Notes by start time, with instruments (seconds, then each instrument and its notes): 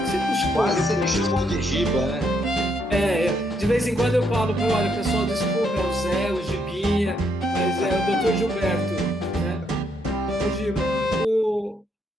Already playing: hollow-body jazz guitar C4, fiddle G5
0.07 upright bass C2, steel-string acoustic guitar C3 G3 C4 E4 G4, brush sweep, kick, snare
0.43 upright bass D2, steel-string acoustic guitar C3 G3 C4 E4 G4, pedal steel guitar G5, hi-hat pedal
0.55 mid tom
0.65 upright piano E3 G3 C4 E4 G4, mid tom
0.78 upright bass E2, steel-string acoustic guitar C3 G3 C4 E4 G4, pedal steel guitar D5, mid tom
0.90 mid tom
1.00 upright piano E3 G3 C4 E4 A4, pedal steel guitar C5, floor tom
1.13 upright bass G2, steel-string acoustic guitar C3 G3 C4 E4 G4, pedal steel guitar C5, snare, hi-hat pedal
1.36 kick, crash
1.49 upright bass F1, steel-string acoustic guitar F3 G3 C4 F4 A4, brush sweep, kick, snare
1.73 hollow-body jazz guitar A3, fiddle D5
1.85 steel-string acoustic guitar F3 G3 C4 F4 A4, kick, snare, hi-hat pedal
2.07 snare
2.21 upright bass C2, steel-string acoustic guitar F3 G3 C4 F4 A4, hollow-body jazz guitar G3, fiddle C5, brush sweep, kick, snare
2.44 hollow-body jazz guitar C4, fiddle F5
2.56 steel-string acoustic guitar F3 G3 C4 F4 A4, kick, snare, hi-hat pedal
2.78 upright piano F#3 A3 D4 F#4
2.91 upright bass D2, steel-string acoustic guitar D3 A3 D4 F#4 A4, hollow-body jazz guitar A3, fiddle D5, brush sweep, kick, snare
3.14 hollow-body jazz guitar A3, fiddle D5
3.27 steel-string acoustic guitar D3 A3 D4 F#4 A4, kick, snare, hi-hat pedal
3.50 snare
3.62 upright bass A#1, steel-string acoustic guitar D3 A3 D4 F#4 A4, brush sweep, kick, snare
3.97 upright bass A1, steel-string acoustic guitar D3 A3 D4 F#4 A4, kick, snare, hi-hat pedal
4.20 upright piano G3 B3 D4 F4, snare
4.33 upright bass G1, steel-string acoustic guitar D3 F3 B3 D4 G4, brush sweep, kick, snare
4.57 hollow-body jazz guitar B3, fiddle F5
4.68 steel-string acoustic guitar D3 F3 B3 D4 G4, upright piano G3 B3 D4 F4, kick, snare, hi-hat pedal
4.91 snare
5.05 upright bass D2, steel-string acoustic guitar D3 F3 B3 D4 G4, hollow-body jazz guitar B3, fiddle F5, brush sweep, kick, snare
5.27 hollow-body jazz guitar G3, fiddle D5
5.40 steel-string acoustic guitar D3 F3 B3 D4 G4, upright piano G3 B3 D4 G4, kick, snare, hi-hat pedal
5.64 hollow-body jazz guitar G3, fiddle C5, snare
5.76 upright bass C2, steel-string acoustic guitar C3 G3 C4 E4 G4, brush sweep, kick, snare
6.12 steel-string acoustic guitar C3 G3 C4 E4 G4, kick, snare, hi-hat pedal
6.35 snare
6.47 upright bass D2, steel-string acoustic guitar C3 G3 C4 E4 G4, brush sweep, kick, snare
6.83 upright bass E2, steel-string acoustic guitar C3 G3 C4 E4 G4, kick, snare, hi-hat pedal
7.06 upright piano A3 C4 F4 G4
7.18 upright bass F2, steel-string acoustic guitar F3 G3 C4 F4 A4, brush sweep, kick, snare
7.41 hollow-body jazz guitar C4, fiddle G5
7.55 steel-string acoustic guitar F3 G3 C4 F4 A4, kick, snare, hi-hat pedal
7.77 upright piano A3 C4 F4 G4, snare
7.89 upright bass C2, steel-string acoustic guitar F3 G3 C4 F4 A4, hollow-body jazz guitar C4, fiddle G5, brush sweep, kick, snare
8.13 upright piano A3 C4 F4 G4, hollow-body jazz guitar C4, fiddle F5
8.26 steel-string acoustic guitar F3 G3 C4 F4 A4, kick, snare, hi-hat pedal
8.49 hollow-body jazz guitar G3, fiddle D5, snare
8.61 upright bass G2, steel-string acoustic guitar D3 F3 B3 D4 G4, upright piano B3 D4 F4 G4, brush sweep, kick, snare
8.97 upright bass F2, steel-string acoustic guitar D3 F3 B3 D4 G4, kick, snare, hi-hat pedal
9.20 upright piano B3 D4 F4 G4, snare
9.33 upright bass E2, steel-string acoustic guitar D3 F3 B3 D4 G4, brush sweep, kick, snare
9.69 upright bass D2, steel-string acoustic guitar D3 F3 B3 D4 G4, kick, snare, hi-hat pedal
10.04 upright bass C2, steel-string acoustic guitar C3 G3 C4 E4 G4, upright piano G3 C4 E4 G4, brush sweep, kick, snare
10.28 hollow-body jazz guitar G3, fiddle D5
10.40 upright bass C2, steel-string acoustic guitar C3 G3 C4 E4 G4, kick, snare, hi-hat pedal
10.75 upright bass D2, steel-string acoustic guitar C3 G3 C4 E4 G4, hollow-body jazz guitar G3, fiddle C5, brush sweep, kick, snare
11.11 upright bass E2, steel-string acoustic guitar C3 G3 C4 E4 G4, kick, snare, hi-hat pedal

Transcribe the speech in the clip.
que você buscou... Quase você me chamou de Giba, né? É, de vez em quando eu falo para, olha, pessoal, desculpa, é o Zé, o Gibinha, mas é o doutor Gilberto, né? Ô, Giba, é. o,